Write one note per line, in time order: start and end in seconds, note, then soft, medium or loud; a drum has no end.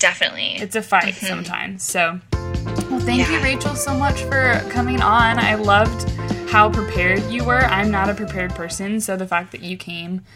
0.57 closed hi-hat medium
1.01 closed hi-hat medium
1.45 closed hi-hat medium
1.89 closed hi-hat medium
2.32 2.51 F1 loud
2.32 2.54 F4 medium
2.32 2.54 A4 medium
2.32 2.54 C5 medium
2.32 kick loud
2.32 closed hi-hat medium
2.32 tambourine medium
2.54 2.82 A1 medium
2.54 kick medium
2.54 closed hi-hat medium
2.54 tambourine soft
2.66 3.22 F4 medium
2.66 3.22 A4 medium
2.66 3.22 C5 medium
2.66 snare soft
2.76 3.23 F4 medium
2.76 snare loud
2.76 closed hi-hat medium
2.76 tambourine medium
2.89 snare soft
2.99 3.08 G1 medium
2.99 closed hi-hat medium
2.99 tambourine soft
3.10 3.43 F1 medium
3.20 3.52 F4 medium
3.20 3.52 A4 medium
3.20 3.44 A4 medium
3.20 3.52 C5 medium
3.20 kick medium
3.20 closed hi-hat medium
3.20 tambourine medium
3.43 3.61 A#1 medium
3.43 3.54 C5 medium
3.43 kick medium
3.43 closed hi-hat medium
3.43 tambourine medium
3.54 3.89 F4 medium
3.54 3.89 A4 medium
3.54 3.89 C5 medium
3.65 3.74 A1 medium
3.65 4.10 D5 medium
3.65 snare medium
3.65 closed hi-hat medium
3.65 tambourine medium
3.87 3.96 F#1 medium
3.87 open hi-hat medium
3.87 tambourine soft
3.98 4.07 F1 medium
4.09 4.27 E1 loud
4.09 4.71 E3 medium
4.09 4.30 E4 medium
4.09 4.30 G4 medium
4.09 4.31 C5 medium
4.09 4.55 C5 loud
4.09 kick loud
4.09 closed hi-hat medium
4.09 tambourine medium
4.31 4.58 G1 medium
4.31 closed hi-hat medium
4.31 tambourine soft
4.42 4.98 E4 medium
4.42 4.99 G4 medium
4.42 4.99 C5 medium
4.42 snare soft
4.53 5.59 G4 medium
4.53 snare loud
4.53 closed hi-hat medium
4.53 tambourine medium
4.66 snare soft
4.75 4.84 F1 medium
4.75 closed hi-hat medium
4.75 tambourine medium
4.87 5.13 E1 medium
4.97 5.28 E4 medium
4.97 5.29 G4 medium
4.97 5.19 G4 medium
4.97 5.18 A#4 medium
4.97 5.29 C5 medium
4.97 kick medium
4.97 closed hi-hat medium
4.97 tambourine medium
5.19 5.37 A1 medium
5.19 5.41 A4 medium
5.19 kick medium
5.19 snare soft
5.19 closed hi-hat medium
5.19 tambourine medium
5.31 5.66 E4 medium
5.31 5.66 G4 medium
5.31 5.66 C5 loud
5.41 5.51 G1 medium
5.41 5.84 E4 medium
5.41 5.83 G4 medium
5.41 snare loud
5.41 closed hi-hat medium
5.41 tambourine medium
5.63 5.73 G1 medium
5.63 closed hi-hat medium
5.63 tambourine medium
5.75 5.84 F#1 loud
5.85 6.04 F1 loud
5.85 6.06 F4 medium
5.85 6.06 A4 medium
5.85 6.07 C5 medium
5.85 kick loud
5.85 closed hi-hat medium
5.85 tambourine loud
6.07 6.34 A1 medium
6.07 kick medium
6.07 closed hi-hat medium
6.07 tambourine soft
6.18 6.75 F4 medium
6.18 6.75 A4 medium
6.18 6.75 C5 medium
6.28 6.75 F4 medium
6.28 snare loud
6.28 closed hi-hat medium
6.28 tambourine medium
6.42 snare soft
6.51 6.60 G1 medium
6.51 closed hi-hat medium
6.51 tambourine soft
6.63 6.89 F1 medium
6.73 7.05 F4 medium
6.73 6.96 A4 medium
6.73 7.05 A4 medium
6.73 7.05 C5 medium
6.73 kick medium
6.73 closed hi-hat loud
6.73 tambourine medium
6.95 7.13 A#1 medium
6.95 7.37 C5 loud
6.95 kick medium
6.95 closed hi-hat medium
6.95 tambourine medium
7.05 7.41 F4 medium
7.05 7.41 A4 medium
7.05 7.41 C5 medium
7.16 7.26 A1 medium
7.16 snare medium
7.16 closed hi-hat medium
7.16 tambourine medium
7.39 7.48 D2 medium
7.39 7.62 D5 medium
7.39 closed hi-hat medium
7.39 tambourine medium
7.50 7.59 C#2 medium
7.60 7.79 C2 loud
7.60 8.24 C3 medium
7.60 7.82 E4 medium
7.60 7.82 G4 medium
7.60 7.83 C5 medium
7.60 9.11 E5 loud
7.60 kick loud
7.60 closed hi-hat medium
7.60 tambourine loud
7.83 8.10 E2 medium
7.83 closed hi-hat medium
7.83 tambourine soft
7.94 8.50 E4 medium
7.94 8.50 G4 medium
7.94 8.50 C5 medium
7.94 snare soft
8.05 snare loud
8.05 closed hi-hat medium
8.05 tambourine medium
8.27 8.36 D2 loud
8.27 closed hi-hat medium
8.27 tambourine medium
8.38 8.56 C2 medium
8.49 8.80 E4 medium
8.49 8.71 E4 medium
8.49 8.80 G4 medium
8.49 8.70 G4 medium
8.49 8.81 C5 loud
8.49 kick loud
8.49 closed hi-hat medium
8.49 tambourine medium
8.71 8.80 E2 medium
8.71 8.92 A4 medium
8.71 kick medium
8.71 snare soft
8.71 closed hi-hat medium
8.71 tambourine medium
8.81 8.91 D2 medium
8.81 9.17 E4 medium
8.81 9.17 G4 medium
8.81 9.17 C5 medium
8.92 9.02 C2 medium
8.92 9.35 E4 medium
8.92 9.35 G4 medium
8.92 tambourine medium
9.05 snare soft
9.14 9.24 D2 medium
9.14 tambourine medium
9.26 9.35 C#2 medium
9.26 snare medium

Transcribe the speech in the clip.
definitely. It's a fight mm-hmm. sometimes. So, Well, thank yeah. you, Rachel, so much for coming on. I loved how prepared you were. I'm not a prepared person, so the fact that you came